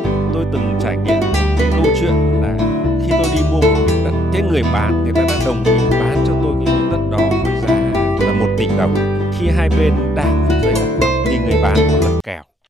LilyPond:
<<
  \new Staff \with { instrumentName = "Nylon-string guitar" } { \time 4/4 \key g \major \tempo 4 = 118 g'2 e'16 fis'16 g'8 b'16 g'16 a'8~ | a'2 e'16 fis'16 g'8 a'16 fis'16 g'8~ | g'2 e'16 fis'16 g'8 a'16 fis'16 g'8~ | g'2 e'16 fis'16 g'16. fis'32 e'8 g'8 |
b'8. a'8. g'4 r4. | r8 fis'16 a'16 c''8 c''8 b'8 a'8 a'16 fis'16 g'8 | }
  \new Staff \with { instrumentName = "Nylon-string guitar" } { \time 4/4 \key g \major <g, d g b d' g'>8 <g b d' g'>8 <g, d g b d' g'>8 <g b d' g'>8 <g b d' g'>4 <g, d g b d' g'>8 <g b d' g'>8 | <d fis a d' e'>8 <a d' e'>8 <d fis a d' e'>8 <a d' e'>8 <fis a d' e'>4 <d fis a d' e'>8 <e g b e'>8 | <e, b, e g b e'>8 <e g b e'>8 <e, b, e g b e'>8 <e g b e'>8 <e g b e'>4 <e, b, e g b e'>8 <e g b e'>8 | <c e g c' e'>8 <g c' e'>8 <c e g c' e'>8 <g c' e'>8 <e g c' e'>4 <c e g c' e'>8 <g c' e'>8 |
<g, d g b d' g'>8 <g b d' g'>8 <g, d g b d' g'>8 <g b d' g'>8 <g b d' g'>4 <g, d g b d' g'>8 <g b d' g'>8 | <d fis a d' e'>8 <a d' e'>8 <d fis a d' e'>8 <a d' e'>8 <fis a d' e'>4 <d fis a d' e'>8 <e g b e'>8 | }
  \new Staff \with { instrumentName = "Fingered electric bass" } { \clef bass \time 4/4 \key g \major g,,2~ g,,8 d,4 c,8 | d,8. a,,8 r16 c,4 d,4 e,8~ | e,2~ e,8 b,,4 b,,8 | c,8. c,8 r16 g,,4 b,,4 fis,,8 |
g,,2~ g,,8 d,4 c,8 | d,8. a,,8 r16 c,4 d,4 e,8 | }
>>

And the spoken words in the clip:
Tôi từng trải nghiệm một cái câu chuyện là khi tôi đi mua một miếng đất, cái người bán người ta đã đồng ý bán cho tôi cái miếng đất đó với giá là một tỷ đồng. Khi hai bên đang viết giấy đặt cọc thì người bán họ lật kèo,